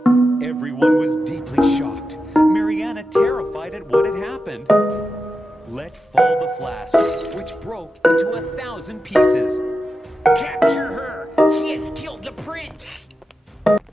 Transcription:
0.06 B3
0.82 D#4 B4
1.58 C#4 E4 A#4
2.36 D#4
3.15 G4 A#4
3.93 G4 A#4
4.70 G#3 G#4 B4 D#5
6.18 B4 F#5
6.94 E4 G#4 B4 E5
8.05 E4 B4
9.15 D#4 F#4 B4 D#5
10.26 A#4 F#5
10.62 C#4 E4 A#4 E5
11.38 D#4 G4 A#4 D#5
13.66 G#3 G#4 B4 D#5

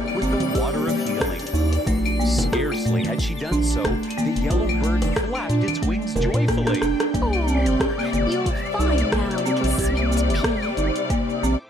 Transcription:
Already playing: C3 G3 D5
0.08 cabasa, claves
0.22 G1 C4, closed hi-hat, cabasa
0.40 closed hi-hat, high conga, cabasa
0.55 G4, kick, closed hi-hat, cabasa
0.73 A#3, cabasa
0.88 A#3, high bongo, high conga, cabasa
1.06 closed hi-hat, cabasa
1.21 kick, cross-stick, closed hi-hat, cabasa
1.39 closed hi-hat, high bongo, cabasa
1.47 closed hi-hat
1.53 D#2 D#4, cabasa
1.72 closed hi-hat, high bongo, cabasa
1.86 A#1 A3 D4, kick, closed hi-hat, high bongo, cabasa
2.06 cabasa, claves
2.20 A#3, cabasa
2.38 F1, closed hi-hat, high bongo, high conga, low conga, cabasa
2.52 F4, kick, cross-stick, closed hi-hat, cabasa
2.71 A3, cabasa, claves
2.86 A#2 A3, closed hi-hat, cabasa
3.04 closed hi-hat, high conga, cabasa
3.18 kick, closed hi-hat, cabasa
3.39 cabasa
3.51 A#1 D4, high conga, cabasa
3.71 closed hi-hat, cabasa
3.84 F1 A3, kick, cross-stick, closed hi-hat, cabasa
4.03 closed hi-hat, cabasa
4.11 closed hi-hat
4.18 A#3, high conga, cabasa
4.36 F1, closed hi-hat, cabasa
4.50 A#1 F4, kick, closed hi-hat, high bongo, cabasa
4.69 A3, high conga, cabasa, claves
4.84 A3, closed hi-hat, cabasa
5.02 F1, closed hi-hat, high bongo, high conga, cabasa
5.16 kick, cross-stick, closed hi-hat, cabasa
5.35 cabasa, claves
5.49 A#2 D4, closed hi-hat, cabasa
5.68 closed hi-hat, high conga, cabasa, claves
5.82 A3, kick, closed hi-hat, cabasa
6.02 cabasa
6.16 F1 A#4, high bongo, high conga, low conga, cabasa
6.34 A#2, closed hi-hat, cabasa
6.48 A#3, kick, cross-stick, closed hi-hat, cabasa
6.66 D4, cross-stick, closed hi-hat, high bongo, cabasa
6.75 closed hi-hat
6.81 F1 D4, cross-stick, cabasa
7.00 cross-stick, closed hi-hat, high bongo, cabasa
7.14 C2 C3 G3 A#3 D5, kick, closed hi-hat, cabasa
7.33 cabasa, claves
7.47 C4, cabasa
7.66 G1, closed hi-hat, cabasa
7.80 G4, kick, cross-stick, closed hi-hat, cabasa
7.98 A#3, cabasa, claves
8.13 G1 A#3, closed hi-hat, cabasa
8.32 closed hi-hat, cabasa
8.46 kick, closed hi-hat, cabasa
8.66 cabasa
8.79 C2 D#4, cabasa
8.98 closed hi-hat, cabasa
9.12 A#1 A#3, kick, cross-stick, closed hi-hat, cabasa
9.31 closed hi-hat, cabasa
9.38 closed hi-hat
9.46 C4, cabasa
9.63 A#1, closed hi-hat, cabasa
9.78 C2 G4, kick, closed hi-hat, cabasa
9.97 A#3, cabasa, claves
10.11 A#3, cabasa
10.30 G1, closed hi-hat, cabasa
10.44 kick, cross-stick, closed hi-hat, cabasa
10.62 cabasa, claves
10.77 G1 D#4, closed hi-hat, cabasa
10.96 closed hi-hat, cabasa
11.10 A#3, kick, closed hi-hat, cabasa
11.30 cabasa
11.43 A#1 C4, cabasa

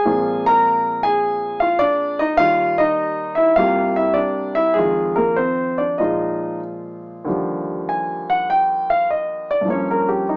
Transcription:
Already playing: G#4 G#5
0.05 A#2 F3 G#3 A#3 C4 F4
0.46 A#4 A#5
1.03 G#4 G#5
1.60 F4 F5
1.79 D4 D5
2.19 D#4 D#5
2.37 D#2 D#3 G3 F4 F5
2.78 D#4 D#5
3.35 E4 E5
3.56 C2 C3 A#3 F4 G4 F5
3.96 E4 E5
4.14 D4 D5
4.55 E4 E5
4.74 F2 D#3 G#3 G#4
4.78 F4
5.16 A#3 A#4
5.36 C4 C5
5.78 D4 D5
5.98 A#2 F3 G#3 D#4 F4 D#5
7.25 D#2 D3 G3
7.29 F3
7.89 G#5
8.30 F#5
8.50 G5
8.90 F5
9.10 D#5
9.51 D5
9.61 G2 F3
9.68 A#3 C#5
9.72 C#4
9.91 A#4
10.09 G4
10.29 D#4

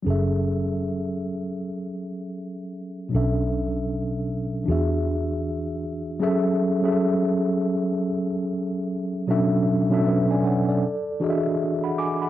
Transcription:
0.02 F#1 F#3 C#4 G#4
0.08 A4 E5
3.09 B2 F#3 C#4
3.13 B1 D4 A4 E5
4.64 E3 D4 F#4
4.68 E2 G#4 E5
6.20 F#3 C#4 G#4 A4 E5
6.82 F#3 C#4 G#4 A4 E5
9.27 B2 F#3 C#4 D4 A4 E5
9.90 B2 F#3 C#4 D4 A4 E5
10.06 B4 E5
10.31 D5 G#5
10.44 C#5 F#5
10.69 A4 D5
11.20 E3 D4 F#4 G#4 D#5
11.30 E5
11.84 F#5 B5
11.98 G#5 D6
12.22 F#5 B5

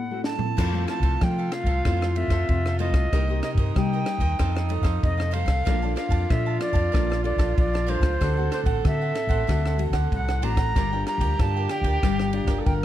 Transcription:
Already playing: A2 F#5
0.11 A3 C4 F#4
0.24 A5, snare
0.38 A3 C4 E4, floor tom
0.56 F2 F3 E4 F4 A4 C5 F5, kick, cross-stick, crash
0.73 A3 C4 A4 C5 F5
0.87 E4 A4 C5 F5 A5, cross-stick, ride
1.00 C2 C5 F5, kick, ride
1.04 A4
1.21 C3 F3 A3 C4 G5, kick, cross-stick, ride
1.38 A4 C5 F5
1.52 F5, muted cavaquinho stroke, cross-stick, ride
1.64 C2 C5 F5, kick, ride
1.68 A4
1.85 F2 F3 A3 C4 E4 A4 C5 F5, kick, cross-stick, ride
2.01 A4 C5 F5, cross-stick
2.11 F5
2.15 A3 C4 E5, muted cavaquinho stroke, ride
2.28 F2 C5, kick, cross-stick, ride
2.32 A4
2.49 F2 C3, kick, ride
2.66 A4 C5 F5, cross-stick
2.79 A3 C4 E4 A4 C5 D#5 F5, ride
2.91 C2 C5 F5, kick, cross-stick, ride
2.95 A4
3.13 C2 C3 A#3 D#4 G4 A#4 C5 D#5, kick, cross-stick, ride
3.29 A#3 D#4 G4 A#4 C5 D#5
3.43 D#4 A#4 C5 D#5, cross-stick, ride
3.55 G2 C5 D#5, kick, ride
3.59 A#4
3.75 C3 G3 A#3 D#4 G4 G5, kick, cross-stick, ride
3.93 A#4 C5 D#5
4.06 muted cavaquinho stroke, cross-stick, ride
4.18 D#2 A#4 C5 D#5, kick, ride
4.39 F2 F3 D#4 A4 C5 F5, kick, cross-stick, ride
4.55 A4 C5 F5, cross-stick
4.69 D#4 A4 C5, muted cavaquinho stroke, ride
4.81 F2 A4 C5 F5, kick, cross-stick, ride
5.03 F2 C3 D#5, kick, ride
5.18 A4 C5 F5, cross-stick
5.31 D#4 A4 C5 F5, ride
5.36 C5
5.45 C2 A4 C5 F5, kick, cross-stick, ride
5.65 A#1 A#3 D4 F4 A4 A#4 C5 D5 F5 A5, kick, cross-stick, ride
5.82 D4 A4 C5 D5 F5 A5
5.96 A#4 D5 F5 A5, cross-stick, ride
6.09 F2 D5 F5 A5, kick, ride
6.30 A#2 F3 D4 A4 C5 E5, kick, cross-stick, ride
6.46 D5 F5 A5
6.60 D5, muted cavaquinho stroke, cross-stick, ride
6.72 F2 D5 F5 A5, kick, ride
6.92 A#1 A#3 D4 A4 A#4 C5 D5 F5 A5, kick, cross-stick, ride
7.10 D5 F5 A5, cross-stick
7.24 D4 A4 C5 D5, muted cavaquinho stroke, ride
7.36 A#1 D5 F5 A5, kick, cross-stick, ride
7.57 A#1 F3 D5, kick, ride
7.74 D5 F5 A5, cross-stick
7.86 D4 A4 A#4 C5 D5 F5 A5, ride
8.00 C#2 D5 F5 A5, kick, cross-stick, ride
8.21 D2 D3 A3 C4 D4 F#4 A4 C5 D5 F#5, kick, cross-stick, ride
8.37 A3 C4 F#4 C5 D5 F#5
8.51 D4 C5 D5 F#5, cross-stick, ride
8.63 A1 C5 D5 F#5, kick, ride
8.84 A2 D3 A3 C4 F#4 E5, kick, cross-stick, ride
9.01 C5 D5 F#5
9.15 muted cavaquinho stroke, cross-stick, ride
9.27 A1 C5 D5 F#5, kick, ride
9.47 D2 D3 A3 C4 D4 F#4 C5 D5 F#5, kick, cross-stick, ride
9.65 C5 D5 F#5, cross-stick
9.78 A3 C4 F#4, muted cavaquinho stroke, ride
9.90 D2 C5 D5 F#5, kick, cross-stick, ride
10.12 C2 A2 F#5, kick, ride
10.28 C5 D5 F#5, cross-stick
10.42 A1 A3 C4 D4 F#4 C5 D5 F#5 A#5, ride
10.57 C5 F#5, kick, cross-stick, ride
10.75 G1 G3 D4 F4 G4 A#4 D5 G5, kick, cross-stick, ride
10.92 D4 F4 A#4 D5 G5
11.07 F4 A#4 D5 G5 A#5, cross-stick, ride
11.18 D2 D5 G5, kick, ride
11.22 A#4
11.39 G2 D3 D4 F4 A#4 A5, kick, cross-stick, ride
11.56 A#4 D5 G5
11.69 G5, muted cavaquinho stroke, cross-stick, ride
11.81 D2 G5, kick, ride
11.85 A#4 D5
12.03 G1 G3 D4 F4 A#4 D5 G5, kick, cross-stick, ride
12.19 A#4 D5 G5, cross-stick
12.33 D4 F4 A#4, muted cavaquinho stroke, ride
12.45 G1 A#4 D5 G5, kick, cross-stick, ride
12.59 A4
12.66 G1 D3 A#4 G5, kick, ride

